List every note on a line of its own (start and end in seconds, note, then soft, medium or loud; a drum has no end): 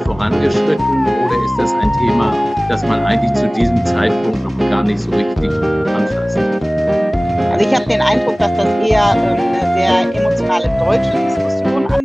0.05 0.50 F1 medium
0.05 kick medium
0.18 snare soft
0.31 0.51 G#3 medium
0.31 0.52 C4 medium
0.31 0.51 F4 medium
0.31 0.52 G#4 medium
0.31 snare soft
0.44 snare soft
0.54 0.74 G#3 loud
0.54 0.75 C4 medium
0.54 0.75 F4 medium
0.54 0.75 G#4 loud
0.54 snare soft
0.66 snare soft
0.78 1.11 C2 medium
0.78 0.94 A#5 loud
0.78 snare soft
0.93 1.31 G#5 loud
1.05 1.26 G#3 medium
1.05 1.26 C4 medium
1.05 1.27 F4 medium
1.05 1.27 G#4 medium
1.05 snare soft
1.29 1.63 C2 medium
1.29 1.57 C6 loud
1.29 snare soft
1.56 1.78 G#3 medium
1.56 1.78 C4 medium
1.56 1.79 F4 medium
1.56 1.79 G#4 medium
1.56 2.29 A#5 loud
1.56 snare soft
1.83 2.28 C#2 loud
1.83 kick loud
1.96 snare soft
2.07 2.28 G#3 medium
2.07 2.28 C#4 medium
2.07 2.28 F4 medium
2.07 2.28 G#4 medium
2.07 snare soft
2.21 snare soft
2.27 2.51 G#3 medium
2.27 2.51 C#4 medium
2.27 2.54 G#5 medium
2.32 2.52 F4 medium
2.32 2.52 G#4 medium
2.32 snare soft
2.45 snare soft
2.52 2.76 G5 loud
2.57 3.10 G#1 loud
2.57 snare soft
2.71 snare soft
2.76 2.84 G5 medium
2.82 3.03 G#3 medium
2.82 3.03 C#4 medium
2.82 3.04 F4 medium
2.82 3.04 G#4 medium
2.82 3.37 F5 loud
2.82 snare soft
3.10 3.41 C#2 medium
3.10 snare soft
3.34 3.55 G#3 medium
3.34 3.55 C#4 medium
3.34 3.55 F4 medium
3.34 3.56 G#4 medium
3.34 3.53 D#5 medium
3.53 3.60 G5 medium
3.59 4.04 F2 loud
3.59 4.33 F5 medium
3.59 kick medium
3.75 snare soft
3.84 4.05 G#3 medium
3.84 4.05 C4 medium
3.84 4.05 F4 medium
3.84 4.05 G#4 medium
3.84 snare soft
4.08 4.28 G#3 medium
4.08 4.28 C4 medium
4.08 4.29 F4 medium
4.08 4.29 G#4 loud
4.08 snare soft
4.23 snare soft
4.33 4.85 C2 loud
4.33 snare soft
4.48 snare soft
4.59 4.80 G#3 medium
4.59 4.80 C4 medium
4.59 4.80 F4 medium
4.59 4.81 G#4 medium
4.85 5.17 A#1 medium
4.85 snare soft
5.00 snare soft
5.11 5.32 G#3 medium
5.11 5.32 C4 medium
5.11 5.32 F4 medium
5.11 5.32 G#4 medium
5.11 snare soft
5.37 5.81 D#2 loud
5.37 5.89 A#4 medium
5.37 kick medium
5.49 snare soft
5.61 5.81 G3 medium
5.61 5.81 A#3 medium
5.61 5.82 D#4 medium
5.61 5.82 G4 medium
5.61 snare soft
5.85 6.05 G3 medium
5.85 6.05 A#3 medium
5.85 6.06 D#4 medium
5.85 6.06 G4 medium
5.85 6.13 C5 medium
5.85 snare soft
5.98 snare soft
6.10 6.41 A#1 medium
6.10 6.40 C#5 loud
6.10 snare soft
6.35 6.56 G3 medium
6.35 6.56 A#3 medium
6.35 6.57 D#4 medium
6.35 6.57 G4 medium
6.35 6.60 C5 medium
6.35 snare soft
6.51 snare soft
6.61 6.93 D#2 loud
6.61 7.15 D#5 loud
6.61 snare soft
6.77 snare soft
6.87 7.08 G3 medium
6.87 7.08 A#3 medium
6.87 7.08 D#4 medium
6.87 7.09 G4 medium
6.87 snare soft
7.13 7.57 F2 medium
7.13 7.65 F5 loud
7.13 kick loud
7.28 snare soft
7.38 7.58 G#3 medium
7.38 7.58 C4 medium
7.38 7.58 F4 medium
7.38 7.59 G#4 medium
7.38 snare soft
7.60 7.81 G#3 medium
7.60 7.81 C4 medium
7.60 7.81 F4 medium
7.60 7.81 G#4 medium
7.60 7.87 D#5 medium
7.60 snare soft
7.77 snare soft
7.86 8.17 C2 medium
7.86 8.35 D#5 loud
7.86 snare soft
8.13 8.33 G#3 medium
8.13 8.33 C4 medium
8.13 8.33 F4 medium
8.13 8.33 G#4 medium
8.13 snare soft
8.27 snare soft
8.39 8.70 F2 medium
8.39 8.86 F5 loud
8.39 snare soft
8.54 snare soft
8.63 8.84 G#3 medium
8.63 8.84 C4 medium
8.63 8.84 F4 medium
8.63 8.85 G#4 medium
8.67 snare soft
8.89 9.34 A#1 loud
8.89 9.40 F5 loud
8.89 kick medium
9.05 snare soft
9.13 9.33 A#3 medium
9.13 9.34 C#4 medium
9.13 9.34 F4 medium
9.13 9.34 A#4 medium
9.13 snare soft
9.36 9.56 A#3 medium
9.36 9.57 C#4 medium
9.36 9.57 F4 medium
9.36 9.57 A#4 medium
9.36 9.64 G5 loud
9.36 snare soft
9.52 snare soft
9.61 9.92 F2 loud
9.61 9.91 F5 loud
9.61 snare soft
9.88 10.08 A#3 medium
9.88 10.08 C#4 medium
9.88 10.09 F4 medium
9.88 10.09 A#4 medium
9.88 10.13 C#5 loud
9.88 snare soft
10.03 snare soft
10.14 10.45 A#1 medium
10.14 10.40 C#5 loud
10.14 snare soft
10.30 snare soft
10.38 10.59 A#3 medium
10.38 10.59 C#4 medium
10.38 10.60 F4 medium
10.38 10.60 A#4 medium
10.42 10.67 D#5 medium
10.42 snare soft
10.64 11.08 C2 loud
10.64 11.18 E5 loud
10.64 kick medium
10.89 11.09 G3 medium
10.89 11.09 C4 medium
10.89 11.09 E4 medium
10.89 11.10 G4 medium
10.89 snare soft
11.03 snare soft
11.13 11.32 G3 medium
11.13 11.33 C4 medium
11.13 11.33 E4 medium
11.13 11.33 G4 medium
11.13 11.37 F5 loud
11.13 snare soft
11.36 11.68 G2 medium
11.36 11.64 E5 medium
11.36 snare soft
11.65 11.84 G3 medium
11.65 11.84 C4 medium
11.65 11.84 E4 medium
11.65 11.85 G4 medium
11.65 snare soft
11.89 12.00 C2 medium
11.89 12.00 C#5 loud
11.89 kick medium
11.89 snare soft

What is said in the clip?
vorangeschritten oder ist das ein Thema, das man eigentlich zu diesem Zeitpunkt noch gar nicht so richtig anfasst? Also ich habe den Eindruck, dass das eher ähm, eine sehr emotionale deutsche Diskussion an